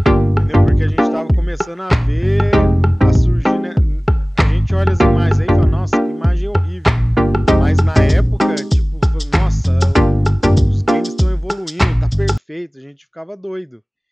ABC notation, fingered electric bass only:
X:1
M:4/4
L:1/16
Q:"Swing 16ths" 1/4=97
K:Gphr
V:1 name="Fingered electric bass" clef=bass
G,,,3 G,,,3 z6 B,,,2 G,,,2 | F,,,3 B,,,3 z6 A,,,2 F,,,2 | G,,,3 G,,,3 z6 B,,,2 G,,,2 | F,,,3 B,,,3 z6 A,,,2 F,,,2 |
G,,,3 G,,,3 z6 B,,,2 G,,,2 |]